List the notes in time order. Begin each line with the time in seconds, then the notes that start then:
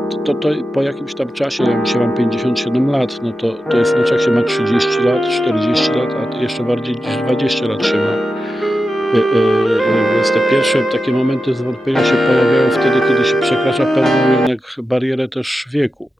Already playing: F3 G#3 A#3 D#4 G4
1.59 F3 G#3 A#3
1.64 D#4 G4
3.66 D#3 A#3 C4
3.70 D4 F4 A#4
4.48 G4
4.74 G4
5.14 F4
5.52 D#4
5.73 D#3 A#3 C4
5.78 D4 G4
7.04 D#3 A#3 C4 D4 G4
7.80 F3 G#3 A#3
7.84 D#4 G4 A#4
8.62 G#4
8.88 G4
9.65 A#4
9.80 C5
9.87 F3 G#3 A#3
9.92 D#4 G4
11.95 D#3 A#3 C4 D4 F4 A#4
12.35 D#3 A#3 C4 D4 F4
12.73 D#3 A#3 C4 D4 F#4 G4
12.82 G4
13.02 G4
13.42 F4
13.79 D#4
14.02 D#3 A#3 C4 D4 G4
14.42 D#3 A#3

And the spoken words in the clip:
to, to, po jakimś tam czasie, ja dzisiaj mam 57 lat, no to, to jest inaczej, jak się ma 30 lat, 40 lat, a jeszcze bardziej niż 20 lat się ma. Y, y, y, Więc te pierwsze takie momenty zwątpienia się pojawiają wtedy, kiedy się przekracza pewną jednak barierę też wieku.